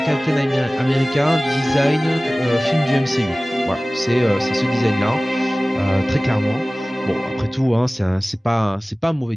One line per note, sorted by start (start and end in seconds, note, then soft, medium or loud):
0.08 0.17 C3 soft
0.08 0.27 C4 soft
0.08 0.47 G#4 soft
0.08 0.27 G#4 soft
0.08 0.28 C5 medium
0.28 0.36 C3 soft
0.28 0.45 C4 soft
0.28 0.46 G#4 soft
0.28 0.36 D#5 soft
0.46 0.56 C3 soft
0.46 0.64 C4 soft
0.46 0.85 G4 soft
0.46 0.64 G#4 soft
0.46 0.66 D5 medium
0.65 0.75 C3 soft
0.65 0.84 C4 soft
0.65 0.84 G#4 soft
0.65 0.85 C5 soft
0.85 0.93 C3 soft
0.85 1.02 C4 soft
0.85 1.24 F4 soft
0.85 1.02 G#4 soft
0.85 1.23 F5 medium
1.03 1.12 C3 soft
1.03 1.22 C4 soft
1.03 1.22 G#4 soft
1.24 1.31 C3 medium
1.24 1.41 C4 soft
1.24 1.41 G#4 soft
1.24 1.63 G#4 soft
1.24 1.43 F5 medium
1.42 1.52 C3 soft
1.42 1.61 C4 soft
1.42 1.60 G#4 soft
1.42 1.63 G5 medium
1.62 1.71 C3 soft
1.62 1.81 C4 soft
1.62 2.43 F4 soft
1.62 1.81 G#4 soft
1.62 1.83 G#5 medium
1.82 1.91 C3 soft
1.82 2.01 C4 soft
1.82 2.01 G#4 soft
1.82 2.03 G5 medium
2.02 2.11 C3 soft
2.02 2.20 C4 soft
2.02 2.21 G#4 soft
2.02 2.23 F5 medium
2.21 2.31 C3 soft
2.21 2.42 C4 soft
2.21 2.42 G#4 soft
2.21 2.44 D#5 medium
2.41 2.51 C3 medium
2.41 2.61 B3 soft
2.41 2.61 G4 soft
2.41 3.26 G4 soft
2.41 2.64 D5 medium
2.62 2.71 C3 soft
2.62 2.83 B3 soft
2.62 2.83 G4 soft
2.62 2.85 F5 medium
2.84 2.92 C3 soft
2.84 3.04 B3 soft
2.84 3.05 G4 soft
2.84 2.93 D#5 medium
3.05 3.14 C3 soft
3.05 3.26 B3 soft
3.05 3.27 G4 soft
3.05 3.29 D5 medium
3.27 3.36 C3 soft
3.27 3.49 B3 soft
3.27 3.51 F4 soft
3.27 3.49 G4 soft
3.27 3.74 F5 soft
3.50 3.59 C3 soft
3.50 3.73 B3 soft
3.50 3.73 G4 soft
3.73 7.26 C3 soft
3.73 7.25 G3 soft
3.73 7.25 D#4 soft
3.73 7.26 G4 soft
3.73 7.26 C5 soft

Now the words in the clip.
Captain America design film du MCU. Voilà, c'est euh, ce design là, euh, très clairement. Bon, après tout, hein, c'est pas c'est pas un mauvais